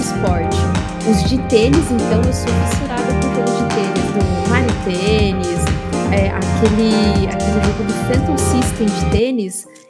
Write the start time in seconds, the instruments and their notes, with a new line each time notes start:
Already playing: tine electric piano D#3 G3 D4 F4, string machine G4 F5 D6
0.02 clean electric guitar F3 A#3 D4 G4, muted fingered electric bass stroke, open hi-hat, tambourine
0.14 fingered electric bass A#1, clean electric guitar A#3 D4 G4, tambourine
0.26 fingered electric bass F2, clean electric guitar D#3 G#3 C4 G4, tine electric piano F3 G#3 D#4 G4, string machine G#3 G5 D#6, kick, closed hi-hat, tambourine
0.39 tambourine
0.51 fingered electric bass F2, clean electric guitar D#3 G#3 C4 G4, open hi-hat, tambourine, high conga
0.63 fingered electric bass F1, tambourine, low conga
0.76 clean electric guitar D#3 G#3 C4 G4, kick, clap, closed hi-hat
0.89 closed hi-hat, tambourine
1.00 clean electric guitar D#3 G#3 C4 G4, open hi-hat, tambourine
1.13 fingered electric bass D#2, clean electric guitar G#3 C4 G4, closed hi-hat, tambourine
1.25 muted fingered electric bass stroke, kick, closed hi-hat, tambourine
1.37 fingered electric bass F1, clean electric guitar G#3 C4 G4, low conga
1.50 open hi-hat, tambourine
1.62 fingered electric bass D#2, closed hi-hat, tambourine, high conga
1.74 clean electric guitar D#3 G#3 C4 G4, kick, clap, closed hi-hat, tambourine
1.87 fingered electric bass F1, tambourine
1.98 tine electric piano F3 A#3 D4 G#4, clean electric guitar F3 G#3 D4 F4, string machine A#4 G#5 D6, open hi-hat, tambourine
2.11 fingered electric bass F2, clean electric guitar G#3 D4 F4, tambourine, low conga
2.23 clean electric guitar F3 G#3 D4 F4, kick, closed hi-hat, tambourine
2.36 tambourine
2.47 fingered electric bass F2, clean electric guitar F3 G#3 D4 F4, clap, open hi-hat, tambourine, high conga
2.60 fingered electric bass F1, tambourine, low conga
2.72 clean electric guitar F3 G#3 D4 F4, kick, clap, closed hi-hat, tambourine
2.85 closed hi-hat, tambourine
2.96 tine electric piano D#3 G3 D4 F4, clean electric guitar F3 A#3 D4 G4, string machine G4 F5, muted fingered electric bass stroke, open hi-hat, tambourine
3.09 fingered electric bass D#2, clean electric guitar A#3 D4 G4, closed hi-hat, tambourine
3.21 closed hi-hat, tambourine
3.34 clean electric guitar A#3 D4 G4, closed hi-hat, tambourine
3.47 open hi-hat, tambourine
3.60 closed hi-hat, tambourine, high conga
3.71 clean electric guitar F3 A#3 D4 G4, clap, closed hi-hat, tambourine
3.84 closed hi-hat, tambourine
3.95 clean electric guitar F3 A#3 D4 G4, snare, open hi-hat, tambourine, high conga
4.08 clean electric guitar A#3 D4 G4, closed hi-hat, tambourine
4.19 fingered electric bass F2, clean electric guitar D#3 G#3 C4 G4, tine electric piano F3 G#3 D#4 G4, string machine G#3 G5 D#6, kick, closed hi-hat, crash, tambourine
4.33 tambourine
4.44 fingered electric bass F2, clean electric guitar D#3 G#3 C4 G4, open hi-hat, tambourine, high conga
4.57 fingered electric bass F1, tambourine, low conga
4.69 clean electric guitar D#3 G#3 C4 G4, kick, clap, closed hi-hat, tambourine
4.82 closed hi-hat, tambourine
4.93 clean electric guitar D#3 G#3 C4 G4, open hi-hat, tambourine
5.06 fingered electric bass D#2, clean electric guitar G#3 C4 G4, closed hi-hat, tambourine
5.18 kick, closed hi-hat, tambourine
5.31 fingered electric bass F1, clean electric guitar G#3 C4 G4, low conga
5.43 open hi-hat, tambourine
5.56 fingered electric bass D#2, closed hi-hat, tambourine, high conga
5.67 clean electric guitar D#3 G#3 C4 G4, kick, clap, closed hi-hat, tambourine
5.80 fingered electric bass F1, tambourine
5.91 tine electric piano F3 A#3 D4 G#4, clean electric guitar F3 G#3 D4 F4, string machine A#4 G#5 D6, open hi-hat, tambourine
6.04 fingered electric bass F2, clean electric guitar G#3 D4 F4, tambourine, low conga
6.16 clean electric guitar F3 G#3 D4 F4, kick, closed hi-hat, tambourine
6.30 tambourine
6.41 fingered electric bass F2, clean electric guitar F3 G#3 D4 F4, open hi-hat, tambourine, high conga
6.54 fingered electric bass F1, tambourine, low conga
6.66 clean electric guitar F3 G#3 D4 F4, kick, clap, closed hi-hat
6.78 closed hi-hat, tambourine
6.90 tine electric piano D#3 G3 D4 F4, clean electric guitar F3 A#3 D4 G4, string machine G4 F5 D6, muted fingered electric bass stroke, open hi-hat, tambourine
7.02 fingered electric bass D#2, clean electric guitar A#3 D4 G4, closed hi-hat, tambourine
7.15 kick, closed hi-hat, tambourine
7.27 clean electric guitar A#3 D4 G4
7.40 fingered electric bass D#2, open hi-hat, tambourine
7.52 closed hi-hat, tambourine, high conga
7.64 clean electric guitar F3 A#3 D4 G4, kick, clap, closed hi-hat
7.77 fingered electric bass A#1, tambourine
7.88 clean electric guitar F3 A#3 D4 G4, open hi-hat, tambourine
8.01 fingered electric bass A#1, clean electric guitar A#3 D4 G4, tambourine
8.13 fingered electric bass F2, clean electric guitar D#3 G#3 C4 G4, tine electric piano F3 G#3 D#4 G4, string machine G#3 G5 D#6, kick, closed hi-hat, tambourine
8.27 tambourine
8.38 fingered electric bass F2, clean electric guitar D#3 G#3 C4 G4, open hi-hat, tambourine, high conga
8.51 fingered electric bass F1, tambourine, low conga
8.62 clean electric guitar D#3 G#3 C4 G4, kick, clap, closed hi-hat
8.76 closed hi-hat, tambourine
8.87 clean electric guitar D#3 G#3 C4 G4, open hi-hat, tambourine
8.99 fingered electric bass D#2, clean electric guitar G#3 C4 G4, closed hi-hat, tambourine
9.12 muted fingered electric bass stroke, kick, closed hi-hat, tambourine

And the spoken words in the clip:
esporte. Os de tênis, então, eu sou fissurada por jogo de tênis, do Mario Tênis, é, aquele, aquele jogo do Phantom System de tênis,